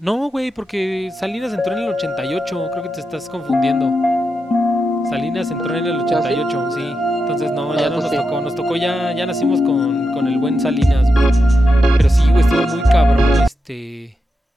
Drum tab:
SH |----------------|----------------|----------------|----------------|
BD |----------------|----------------|----------------|----------------|

SH |x--xx--xx--xx--x|
BD |o------o--------|